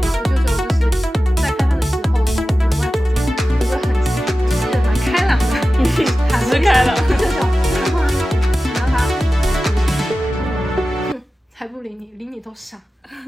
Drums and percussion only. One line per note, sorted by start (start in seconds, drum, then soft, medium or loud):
0.03 open hi-hat loud
0.14 closed hi-hat soft
0.25 kick loud
0.25 closed hi-hat soft
0.36 closed hi-hat soft
0.47 open hi-hat loud
0.59 closed hi-hat soft
0.70 kick loud
0.70 closed hi-hat soft
0.81 closed hi-hat soft
0.92 open hi-hat loud
1.03 closed hi-hat soft
1.15 kick loud
1.15 closed hi-hat soft
1.26 closed hi-hat soft
1.37 open hi-hat loud
1.48 closed hi-hat soft
1.59 kick loud
1.59 closed hi-hat soft
1.71 closed hi-hat soft
1.82 open hi-hat loud
1.93 closed hi-hat soft
2.04 kick loud
2.04 closed hi-hat soft
2.16 closed hi-hat soft
2.27 open hi-hat loud
2.38 closed hi-hat soft
2.49 kick loud
2.49 closed hi-hat soft
2.60 closed hi-hat soft
2.72 open hi-hat loud
2.83 closed hi-hat soft
2.94 kick loud
2.94 closed hi-hat soft
3.05 closed hi-hat soft
3.16 open hi-hat loud
3.28 closed hi-hat soft
3.28 high conga medium
3.39 kick loud
3.39 clap loud
3.39 closed hi-hat soft
3.50 closed hi-hat soft
3.50 high conga medium
3.61 open hi-hat loud
3.72 closed hi-hat soft
3.83 kick loud
3.83 closed hi-hat soft
3.95 closed hi-hat soft
4.06 open hi-hat loud
4.17 closed hi-hat soft
4.28 kick loud
4.28 clap loud
4.28 closed hi-hat soft
4.28 high conga medium
4.39 closed hi-hat soft
4.51 open hi-hat loud
4.62 closed hi-hat soft
4.73 kick loud
4.73 closed hi-hat medium
4.84 closed hi-hat soft
4.95 open hi-hat loud
5.07 closed hi-hat soft
5.07 high conga medium
5.18 kick loud
5.18 clap loud
5.18 closed hi-hat medium
5.29 closed hi-hat soft
5.29 high conga medium
5.40 open hi-hat medium
5.51 closed hi-hat soft
5.62 kick loud
5.62 closed hi-hat medium
5.74 closed hi-hat soft
5.85 open hi-hat loud
5.96 closed hi-hat medium
6.07 kick loud
6.07 clap loud
6.07 closed hi-hat soft
6.19 closed hi-hat soft
6.30 open hi-hat loud
6.41 closed hi-hat soft
6.52 kick loud
6.52 closed hi-hat medium
6.63 closed hi-hat soft
6.74 open hi-hat loud
6.86 closed hi-hat medium
6.86 high conga medium
6.97 kick loud
6.97 clap loud
6.97 closed hi-hat medium
7.08 closed hi-hat soft
7.08 high conga medium
7.19 open hi-hat medium
7.30 closed hi-hat medium
7.42 kick loud
7.42 closed hi-hat medium
7.53 closed hi-hat soft
7.64 open hi-hat loud
7.75 closed hi-hat medium
7.86 kick loud
7.86 clap loud
7.86 closed hi-hat medium
7.86 high conga medium
7.98 closed hi-hat soft
8.09 open hi-hat medium
8.20 closed hi-hat medium
8.31 kick loud
8.31 closed hi-hat medium
8.42 clap soft
8.42 closed hi-hat soft
8.54 open hi-hat loud
8.65 closed hi-hat medium
8.65 high conga medium
8.76 kick loud
8.76 clap loud
8.76 closed hi-hat medium
8.87 closed hi-hat soft
8.87 high conga medium
8.98 open hi-hat loud
9.10 closed hi-hat medium
9.21 kick loud
9.21 closed hi-hat medium
9.32 closed hi-hat soft
9.43 open hi-hat loud
9.54 closed hi-hat medium
9.65 kick loud
9.65 clap loud
9.65 closed hi-hat medium
9.77 snare medium
9.77 closed hi-hat soft
9.88 snare medium
9.88 open hi-hat loud
9.99 snare medium
9.99 closed hi-hat medium